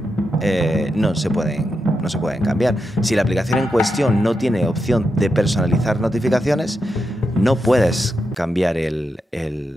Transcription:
0.05 taiko high medium
0.18 taiko high medium
0.33 taiko mid loud
0.47 taiko high medium
0.61 taiko mid loud
0.75 taiko mid medium
0.75 taiko high medium
0.89 taiko mid medium
1.02 taiko mid medium
1.02 taiko high medium
1.17 taiko mid medium
1.17 taiko high soft
1.30 taiko mid medium
1.30 taiko high medium
1.45 taiko mid medium
1.58 taiko mid medium
1.58 taiko high medium
1.72 taiko mid medium
1.72 taiko high medium
1.86 taiko mid loud
1.86 taiko high medium
2.14 taiko mid loud
2.14 taiko high medium
2.41 taiko low-mid medium
2.41 taiko high medium
2.56 taiko low-mid medium
2.69 taiko low-mid medium
2.69 taiko high medium
2.97 taiko low-mid loud
2.97 taiko high medium
3.24 taiko low-mid medium
3.24 taiko high medium
3.39 taiko high soft
3.52 taiko rim medium
3.52 taiko high medium
3.80 taiko rim medium
3.80 taiko high medium
3.94 taiko high medium
4.08 taiko low-mid loud
4.08 taiko high medium
4.35 taiko high medium
4.49 taiko high medium
4.62 taiko low-mid medium
4.62 taiko mid medium
4.62 taiko high medium
4.76 taiko low-mid medium
4.76 taiko mid medium
4.90 taiko low-mid medium
4.90 taiko mid medium
4.90 taiko high medium
5.04 taiko low-mid medium
5.04 taiko mid medium
5.04 taiko high medium
5.17 taiko low-mid medium
5.17 taiko mid medium
5.17 taiko high medium
5.31 taiko low-mid medium
5.31 taiko mid medium
5.45 taiko low-mid medium
5.45 taiko mid medium
5.45 taiko high medium
5.59 taiko low-mid medium
5.59 taiko mid medium
5.59 taiko high soft
5.72 taiko low-mid medium
5.72 taiko mid loud
5.72 taiko high medium
6.00 taiko high medium
6.14 taiko high medium
6.28 taiko high medium
6.55 taiko high medium
6.68 taiko high medium
6.82 taiko high medium
6.96 taiko low-mid medium
7.09 taiko high medium
7.23 taiko low-mid medium
7.37 taiko low-mid medium
7.37 taiko high medium
7.50 taiko low-mid medium
7.64 taiko low-mid medium
7.64 taiko high medium
7.77 taiko low-mid medium
7.77 taiko high soft
7.91 taiko low-mid medium
7.91 taiko high medium
8.04 taiko low-mid medium
8.18 taiko low-mid medium
8.18 taiko high medium
8.32 taiko low-mid medium
8.32 taiko high medium

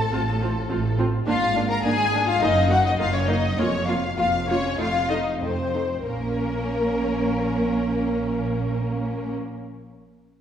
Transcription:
0.00 0.94 A4 medium
0.00 0.94 A5 medium
0.12 0.62 A1 medium
0.12 0.63 A2 medium
0.12 0.20 C4 medium
0.12 0.20 F4 medium
0.41 0.49 C4 medium
0.41 0.49 F4 medium
0.69 1.20 A1 medium
0.69 1.20 A2 medium
0.69 0.77 C4 medium
0.69 0.78 F4 medium
0.98 1.06 C4 medium
0.98 1.06 F4 medium
1.26 1.77 G#1 medium
1.26 1.77 G#2 medium
1.26 1.35 A#3 medium
1.26 1.35 D4 medium
1.26 1.66 F4 medium
1.26 1.66 F5 medium
1.55 1.63 A#3 medium
1.55 1.63 D4 medium
1.69 1.83 A#4 medium
1.69 1.83 A#5 medium
1.84 2.34 G#1 medium
1.84 2.34 G#2 medium
1.84 1.92 A#3 medium
1.84 1.92 D4 medium
1.84 2.26 G#4 medium
1.84 2.26 G#5 loud
2.13 2.21 A#3 medium
2.13 2.21 D4 medium
2.27 2.41 F4 medium
2.27 2.41 F5 medium
2.41 2.91 F#1 medium
2.41 2.92 F#2 medium
2.41 2.49 A#3 medium
2.41 2.49 D#4 medium
2.41 2.69 D#4 medium
2.41 2.70 D#5 medium
2.69 2.77 A#3 medium
2.69 2.77 D#4 medium
2.69 2.84 F#4 medium
2.69 2.84 F#5 medium
2.83 2.98 D#4 medium
2.83 2.91 D#5 medium
2.98 3.51 F#1 medium
2.98 3.51 F#2 medium
2.98 3.06 A#3 medium
2.98 3.07 D#4 medium
2.98 3.13 F4 medium
2.98 3.13 F5 loud
3.13 3.27 C#4 medium
3.13 3.29 C#5 medium
3.27 3.35 A#3 medium
3.27 3.35 D#4 medium
3.27 3.57 D#4 medium
3.27 3.58 D#5 medium
3.57 4.11 F1 medium
3.57 4.11 F2 medium
3.57 3.66 A#3 medium
3.57 3.65 C#4 medium
3.57 3.66 F4 medium
3.57 3.87 C#5 medium
3.87 3.96 A#3 medium
3.87 3.96 F4 medium
3.87 3.96 F4 soft
3.87 4.17 F5 medium
4.17 4.72 F1 medium
4.17 4.72 F2 medium
4.17 4.26 A#3 medium
4.17 4.25 F4 medium
4.17 4.26 F4 medium
4.17 4.48 F5 medium
4.47 4.57 A#3 soft
4.47 4.77 C#4 medium
4.47 4.57 F4 medium
4.47 4.78 C#5 medium
4.78 5.34 F1 medium
4.78 5.34 F2 medium
4.78 4.86 A3 medium
4.78 4.86 D#4 medium
4.78 5.09 F4 medium
4.78 5.09 F5 medium
5.09 5.17 A3 soft
5.09 5.17 D#4 soft
5.09 5.42 D#4 medium
5.09 5.17 D#5 medium
5.39 5.99 F1 medium
5.39 5.99 F2 medium
5.39 5.50 A3 soft
5.39 6.05 C4 medium
5.39 5.50 D#4 soft
5.39 6.04 C5 medium
5.74 5.82 A3 soft
5.74 5.82 D#4 soft
6.06 9.32 A#1 medium
6.06 9.32 A#2 soft
6.06 9.32 A#3 medium
6.06 9.33 A#3 medium
6.06 9.32 C#4 medium
6.06 9.32 A#4 medium

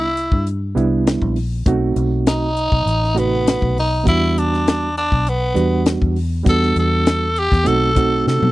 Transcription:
0.00 0.27 C2 loud
0.00 0.46 E4 loud
0.17 closed hi-hat medium
0.32 0.73 G2 medium
0.32 kick medium
0.47 closed hi-hat medium
0.75 1.18 C2 medium
0.75 1.37 G3 medium
0.75 1.37 B3 medium
0.75 1.37 D4 medium
0.75 1.38 E4 medium
0.75 closed hi-hat medium
1.07 snare loud
1.07 closed hi-hat medium
1.22 1.63 A#1 medium
1.22 kick medium
1.36 open hi-hat medium
1.66 1.94 B1 medium
1.66 2.48 A3 medium
1.66 2.48 C4 medium
1.66 2.49 D#4 medium
1.66 2.49 F#4 medium
1.66 kick loud
1.66 closed hi-hat medium
1.96 2.67 B1 loud
1.96 closed hi-hat medium
2.27 3.20 D#4 loud
2.27 snare loud
2.27 closed hi-hat medium
2.57 closed hi-hat medium
2.72 2.85 B1 medium
2.72 kick medium
2.86 3.57 A1 medium
2.86 closed hi-hat medium
3.04 snare soft
3.14 3.77 C3 medium
3.14 3.77 A3 medium
3.14 3.75 B3 medium
3.14 3.77 D#4 medium
3.14 3.77 F#4 medium
3.14 closed hi-hat medium
3.47 snare loud
3.47 closed hi-hat medium
3.62 4.03 B1 medium
3.62 kick medium
3.78 4.07 D#4 medium
3.78 open hi-hat medium
4.04 5.08 E2 loud
4.04 4.87 G3 medium
4.04 4.87 B3 medium
4.04 4.88 D4 medium
4.04 4.88 F#4 medium
4.04 kick loud
4.08 4.40 E4 loud
4.08 closed hi-hat medium
4.38 4.95 D4 medium
4.38 closed hi-hat medium
4.54 snare soft
4.68 snare loud
4.68 closed hi-hat medium
4.97 5.30 D4 loud
4.97 closed hi-hat medium
5.12 5.53 B1 medium
5.12 kick medium
5.27 5.86 B3 loud
5.27 closed hi-hat medium
5.54 5.98 E2 medium
5.54 6.17 G3 medium
5.54 6.17 B3 medium
5.54 6.17 D4 medium
5.54 6.18 F#4 medium
5.54 closed hi-hat medium
5.86 snare loud
5.86 closed hi-hat medium
6.02 6.43 E2 loud
6.02 kick medium
6.16 open hi-hat medium
6.44 6.74 E2 medium
6.44 7.27 G3 medium
6.44 7.27 B3 medium
6.44 7.27 D4 medium
6.44 7.28 F#4 medium
6.44 kick loud
6.44 closed hi-hat medium
6.49 6.77 A4 loud
6.63 snare soft
6.76 7.48 E2 loud
6.76 7.40 A4 medium
6.76 closed hi-hat medium
7.06 snare loud
7.06 closed hi-hat medium
7.36 7.69 G4 loud
7.36 closed hi-hat medium
7.52 7.65 E2 medium
7.52 kick medium
7.52 snare soft
7.64 8.23 B1 loud
7.64 7.89 A3 medium
7.64 7.90 C4 medium
7.64 7.90 D#4 medium
7.64 7.91 F#4 medium
7.64 8.25 A4 loud
7.64 closed hi-hat medium
7.95 8.52 A3 medium
7.95 8.52 C4 medium
7.95 8.52 D#4 medium
7.95 8.52 F#4 medium
7.95 kick medium
7.95 closed hi-hat medium
8.27 8.41 C3 medium
8.27 8.52 A4 loud
8.27 snare medium
8.42 8.52 B2 medium
8.42 high tom medium

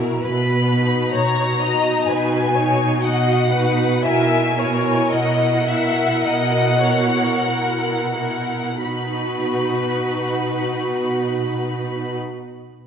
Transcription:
0.00 0.13 B2 soft
0.00 0.23 E4 soft
0.00 0.23 F#4 soft
0.00 0.25 A#4 soft
0.24 1.05 B2 medium
0.24 1.15 B4 medium
0.24 1.11 B5 medium
0.69 1.59 D#4 soft
0.69 1.59 F#4 soft
1.14 1.97 B2 soft
1.14 1.60 C#5 medium
1.14 2.09 A#5 medium
1.61 2.54 D#4 soft
1.61 2.54 F#4 soft
1.61 2.08 D#5 medium
2.08 2.93 B2 medium
2.08 2.57 B4 medium
2.08 3.04 G#5 medium
2.56 3.52 D#4 soft
2.56 3.52 F#4 soft
2.56 3.04 C#5 medium
3.05 3.93 B2 medium
3.05 3.53 D#5 medium
3.05 4.04 F#5 medium
3.53 4.03 D#4 soft
3.53 4.03 F#4 soft
3.53 4.03 B4 medium
4.04 4.98 B2 medium
4.04 4.55 E4 soft
4.04 4.55 A#4 soft
4.04 4.56 E5 medium
4.04 5.09 G#5 medium
4.56 5.63 E4 soft
4.56 5.63 A#4 soft
4.56 5.11 C#5 medium
5.11 6.10 B2 medium
5.11 5.66 D#5 medium
5.11 8.84 F#5 medium
5.66 6.81 E4 soft
5.66 6.81 A#4 soft
5.66 6.23 E5 medium
6.23 7.32 B2 medium
6.23 6.83 D#5 medium
6.82 8.13 E4 soft
6.82 8.13 A#4 soft
6.82 7.47 C#5 soft
7.47 8.68 B2 soft
7.47 8.15 A#4 soft
8.15 8.82 E4 soft
8.15 8.82 A#4 soft
8.83 12.16 B2 soft
8.83 12.16 D#4 soft
8.83 12.16 F#4 soft
8.83 12.16 B4 soft
8.83 12.15 B5 soft

